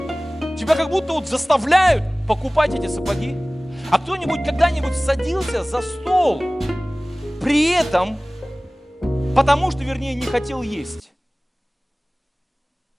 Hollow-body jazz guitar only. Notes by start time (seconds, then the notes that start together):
Already playing: C#4
0.09 F4 F5
0.41 D#4 D#5
0.73 C#4 C#5
4.30 F5
4.59 D#5
4.83 C5
5.19 B4
5.48 A#4
5.77 A4
6.07 G#4
6.40 F#4
6.69 F4
10.27 G#4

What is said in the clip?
Тебя как будто вот заставляют покупать эти сапоги. А кто-нибудь когда-нибудь садился за стол, при этом, потому что, вернее, не хотел есть.